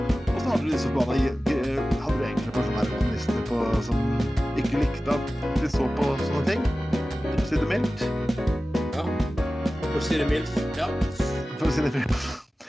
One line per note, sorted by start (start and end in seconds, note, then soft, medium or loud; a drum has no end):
0.00 0.14 B3 medium
0.00 0.14 C#4 medium
0.00 0.14 F4 medium
0.00 0.14 G#4 medium
0.00 0.10 G#4 medium
0.00 0.14 B4 medium
0.09 0.24 F1 medium
0.09 0.27 A#3 medium
0.09 0.98 C#4 medium
0.09 0.52 F#4 medium
0.09 kick loud
0.09 snare loud
0.09 ride medium
0.09 tambourine medium
0.27 0.66 F#1 loud
0.27 0.97 F3 medium
0.27 0.97 G#3 medium
0.27 0.55 A#3 medium
0.27 0.98 A#3 medium
0.27 0.56 C#4 medium
0.27 0.56 F4 medium
0.27 0.56 F#4 medium
0.27 0.56 C#5 medium
0.27 kick loud
0.27 ride medium
0.27 tambourine medium
0.55 snare loud
0.55 ride medium
0.55 tambourine soft
0.72 1.11 D#2 medium
0.72 0.94 A#3 medium
0.72 0.94 C#4 medium
0.72 0.94 F4 medium
0.72 0.94 F#4 medium
0.72 0.94 C#5 loud
0.72 clap loud
0.72 ride medium
0.72 tambourine loud
1.00 snare loud
1.00 ride medium
1.00 tambourine medium
1.10 1.26 A#3 medium
1.10 1.26 C#4 medium
1.10 1.26 F4 medium
1.10 1.26 F#4 medium
1.10 1.26 G#4 loud
1.18 1.57 C#2 medium
1.18 kick loud
1.18 ride medium
1.18 tambourine medium
1.46 1.59 A#3 medium
1.46 1.59 C#4 medium
1.46 1.59 F4 medium
1.46 1.60 F#4 medium
1.46 1.60 C#5 loud
1.46 snare loud
1.46 ride medium
1.46 tambourine medium
1.64 2.02 A#1 medium
1.64 clap loud
1.64 ride medium
1.64 tambourine loud
1.77 1.96 A#3 medium
1.77 1.96 C#4 medium
1.77 1.96 F4 medium
1.77 1.96 F#4 medium
1.77 1.96 G#4 loud
1.91 kick loud
1.91 snare loud
1.91 ride medium
1.91 tambourine medium
2.08 2.48 G#1 loud
2.08 2.78 G#2 medium
2.08 3.27 F#3 medium
2.08 2.37 G#3 medium
2.08 3.28 A#3 medium
2.08 2.37 C4 medium
2.08 3.29 C4 medium
2.08 2.37 D#4 medium
2.08 2.37 F#4 medium
2.08 2.37 C5 loud
2.08 kick loud
2.08 ride medium
2.08 tambourine medium
2.37 snare loud
2.37 ride medium
2.37 tambourine medium
2.54 2.93 C2 medium
2.54 2.76 G#3 medium
2.54 2.76 C4 medium
2.54 2.76 D#4 medium
2.54 2.76 F#4 medium
2.54 3.00 F#4 medium
2.54 2.76 G#4 medium
2.54 2.99 C5 medium
2.54 2.97 D#5 loud
2.54 clap loud
2.54 ride medium
2.54 tambourine loud
2.83 snare loud
2.83 ride medium
2.83 tambourine medium
2.91 3.07 G#3 medium
2.91 3.07 C4 medium
2.91 3.07 D#4 medium
2.91 3.07 F#4 medium
2.91 3.07 C5 medium
2.95 3.00 C#5 medium
3.00 3.39 D#2 medium
3.00 3.47 D#4 medium
3.00 3.47 F#4 medium
3.00 3.47 C5 loud
3.00 kick loud
3.00 ride medium
3.00 tambourine medium
3.28 3.44 F#3 soft
3.28 3.42 G#3 medium
3.28 3.45 A#3 soft
3.28 3.42 C4 medium
3.28 3.45 C4 medium
3.28 3.42 D#4 medium
3.28 3.42 F#4 medium
3.28 3.42 G#4 medium
3.28 snare loud
3.28 ride medium
3.28 tambourine medium
3.46 3.85 A#1 medium
3.46 3.89 D#4 medium
3.46 3.89 F#4 medium
3.46 3.93 A#4 medium
3.46 clap medium
3.46 ride medium
3.46 tambourine loud
3.60 3.78 G#3 medium
3.60 3.78 C4 medium
3.60 3.78 D#4 medium
3.60 3.78 F#4 medium
3.60 3.78 A#4 medium
3.73 kick loud
3.73 snare loud
3.73 ride medium
3.73 tambourine medium
3.91 4.30 C#2 loud
3.91 4.61 C#3 medium
3.91 4.20 C#4 medium
3.91 4.20 F4 medium
3.91 5.53 F4 medium
3.91 4.20 G#4 medium
3.91 5.53 G#4 medium
3.91 kick loud
3.91 ride medium
3.91 tambourine medium
4.20 5.70 F3 medium
4.20 5.70 G#3 medium
4.20 5.71 C#4 medium
4.20 snare loud
4.20 ride medium
4.20 tambourine medium
4.37 4.76 A#1 medium
4.37 4.58 C#4 medium
4.37 4.58 F4 medium
4.37 4.58 G#4 medium
4.37 kick medium
4.37 clap loud
4.37 ride medium
4.37 tambourine loud
4.64 snare loud
4.64 ride medium
4.64 tambourine medium
4.74 4.90 C#4 medium
4.74 4.90 F4 medium
4.74 4.90 B4 loud
4.82 5.21 G#1 medium
4.82 kick loud
4.82 clap medium
4.82 ride medium
4.82 tambourine medium
5.10 5.24 C#4 medium
5.10 5.24 F4 medium
5.10 5.24 G#4 medium
5.10 snare loud
5.10 ride medium
5.10 tambourine medium
5.28 5.52 B1 medium
5.28 clap medium
5.28 ride medium
5.28 tambourine loud
5.42 5.61 C#4 medium
5.42 5.61 F4 medium
5.42 5.61 B4 loud
5.55 5.71 C2 medium
5.55 kick medium
5.55 snare loud
5.55 ride medium
5.55 tambourine medium
5.73 6.12 C#2 loud
5.73 6.43 C#3 medium
5.73 6.44 F3 medium
5.73 6.02 G#3 medium
5.73 6.02 B3 medium
5.73 6.44 B3 medium
5.73 6.02 C#4 medium
5.73 6.45 D#4 medium
5.73 6.02 F4 medium
5.73 6.02 B4 medium
5.73 kick loud
5.73 ride medium
5.73 tambourine medium
6.02 6.62 F4 medium
6.02 6.62 G#4 medium
6.02 6.49 C#5 loud
6.02 snare loud
6.02 ride medium
6.02 tambourine medium
6.18 6.58 F2 medium
6.18 6.40 G#3 medium
6.18 6.41 B3 medium
6.18 6.41 C#4 medium
6.18 6.41 F4 medium
6.18 6.41 B4 medium
6.18 clap loud
6.18 ride medium
6.18 tambourine loud
6.47 7.35 F#4 medium
6.47 7.10 G4 medium
6.47 7.07 B4 loud
6.47 snare loud
6.47 ride medium
6.47 tambourine medium
6.55 6.64 G#3 medium
6.55 6.65 B3 medium
6.55 6.65 C#4 medium
6.55 6.65 F4 medium
6.55 6.65 A#4 medium
6.64 7.04 D#2 loud
6.64 7.34 D#3 medium
6.64 7.34 G3 medium
6.64 7.34 B3 medium
6.64 7.35 C#4 medium
6.64 kick loud
6.64 ride medium
6.64 tambourine medium
6.92 7.06 G3 medium
6.92 7.06 C#4 medium
6.92 7.06 D#4 medium
6.92 7.06 F#4 medium
6.92 7.06 B4 medium
6.92 snare loud
6.92 ride medium
6.92 tambourine medium
7.10 7.34 C#2 medium
7.10 7.40 G4 medium
7.10 clap loud
7.10 ride medium
7.10 tambourine loud
7.24 7.43 G3 medium
7.24 7.43 C#4 medium
7.24 7.43 D#4 medium
7.24 7.43 F#4 medium
7.24 7.43 C#5 medium
7.38 7.53 G1 medium
7.38 7.54 B3 medium
7.38 8.26 D#4 medium
7.38 7.55 F#4 medium
7.38 kick loud
7.38 snare loud
7.38 ride medium
7.38 tambourine medium
7.55 7.94 G#1 loud
7.55 8.25 G#2 medium
7.55 7.84 G#3 medium
7.55 8.28 A#3 medium
7.55 7.84 B3 medium
7.55 8.28 B3 medium
7.55 7.84 D#4 medium
7.55 7.84 F#4 medium
7.55 8.29 F#4 medium
7.55 7.84 B4 medium
7.55 kick loud
7.55 ride medium
7.55 tambourine medium
7.84 snare loud
7.84 ride medium
7.84 tambourine soft
8.01 8.40 B1 loud
8.01 8.22 G#3 medium
8.01 8.22 B3 medium
8.01 8.22 D#4 medium
8.01 8.22 F#4 medium
8.01 8.22 B4 loud
8.01 clap loud
8.01 ride medium
8.01 tambourine loud
8.29 8.45 A#3 medium
8.29 8.45 B3 soft
8.29 8.46 F#4 medium
8.29 snare loud
8.29 ride medium
8.29 tambourine medium
8.38 8.54 G#3 medium
8.38 8.54 B3 medium
8.38 8.54 D#4 medium
8.38 8.54 F#4 medium
8.38 8.54 C#5 loud
8.47 8.86 D#2 medium
8.47 8.74 D#4 medium
8.47 8.73 B4 medium
8.47 kick loud
8.47 ride medium
8.47 tambourine medium
8.74 8.88 G#3 medium
8.74 8.88 B3 medium
8.74 8.92 B3 medium
8.74 8.88 D#4 medium
8.74 8.88 F#4 medium
8.74 8.91 G#4 medium
8.74 8.88 B4 loud
8.74 snare loud
8.74 ride medium
8.74 tambourine medium
8.92 9.16 F2 medium
8.92 9.36 F#3 medium
8.92 9.36 D#4 medium
8.92 clap loud
8.92 ride medium
8.92 tambourine loud
9.06 9.25 G#3 medium
9.06 9.25 B3 medium
9.06 9.25 D#4 medium
9.06 9.25 F#4 medium
9.06 9.25 G#4 loud
9.20 9.35 D2 medium
9.20 kick loud
9.20 snare loud
9.20 ride medium
9.20 tambourine soft
9.37 9.76 D#2 loud
9.37 10.07 D#3 medium
9.37 10.28 F#3 medium
9.37 9.66 A#3 medium
9.37 9.66 C#4 medium
9.37 10.29 C#4 medium
9.37 9.66 D#4 medium
9.37 10.29 F4 medium
9.37 9.66 F#4 medium
9.37 9.66 C#5 loud
9.37 kick loud
9.37 ride medium
9.37 tambourine medium
9.66 snare loud
9.66 ride medium
9.66 tambourine soft
9.82 10.21 C#2 loud
9.82 10.04 A#3 medium
9.82 10.04 C#4 medium
9.82 10.04 D#4 medium
9.82 10.04 F#4 medium
9.82 10.29 F#4 medium
9.82 10.04 A#4 medium
9.82 10.29 A#4 medium
9.82 10.31 C#5 loud
9.82 clap loud
9.82 ride medium
9.82 tambourine loud
10.11 snare loud
10.11 ride medium
10.11 tambourine medium
10.19 10.35 A#3 medium
10.19 10.35 C#4 medium
10.19 10.36 D#4 medium
10.19 10.36 F#4 medium
10.19 10.36 D#5 medium
10.29 10.67 A#1 medium
10.29 10.54 F#3 medium
10.29 10.74 C#4 medium
10.29 10.55 F4 medium
10.29 10.74 F#4 medium
10.29 10.74 A#4 loud
10.29 kick loud
10.29 ride medium
10.29 tambourine medium
10.56 10.70 A#3 medium
10.56 10.70 C#4 medium
10.56 10.70 D#4 medium
10.56 10.70 F#4 medium
10.56 10.70 C#5 medium
10.56 snare loud
10.56 ride medium
10.56 tambourine medium
10.73 11.12 F#1 medium
10.73 11.17 C#4 medium
10.73 11.17 F#4 medium
10.73 11.22 A#4 medium
10.73 clap medium
10.73 ride medium
10.73 tambourine loud
10.88 11.06 A#3 medium
10.88 11.06 C#4 medium
10.88 11.07 D#4 medium
10.88 11.07 F#4 medium
10.88 11.07 C#5 medium
11.01 kick loud
11.01 snare loud
11.01 ride medium
11.01 tambourine medium
11.19 11.39 C#2 loud
11.19 11.39 C#3 loud
11.19 11.89 F#3 medium
11.19 11.38 B3 loud
11.19 11.90 B3 medium
11.19 11.39 C#4 loud
11.19 11.90 D#4 medium
11.19 11.39 F#4 loud
11.19 12.35 F#4 medium
11.19 11.39 G#4 loud
11.19 12.35 G#4 medium
11.19 12.35 B4 medium
11.19 11.39 C#5 loud
11.19 kick loud
11.19 snare loud
11.19 crash medium
11.64 11.84 C#2 loud
11.64 11.84 B3 loud
11.64 11.84 C#4 loud
11.64 11.84 F#4 loud
11.64 11.84 G#4 loud
11.64 11.84 B4 loud
11.64 kick loud
11.64 snare loud
12.10 12.29 C#2 loud
12.10 12.35 B3 medium
12.10 12.35 D#4 medium
12.10 12.35 F4 medium
12.10 kick loud
12.10 snare loud
12.10 crash medium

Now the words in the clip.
Og så hadde du disse forbanna Hadde du enkle personer kommunister på, som ikke likte at vi så på sånne ting. For å si det mildt. Ja. For å si det mildt. Ja. For å si det mildt.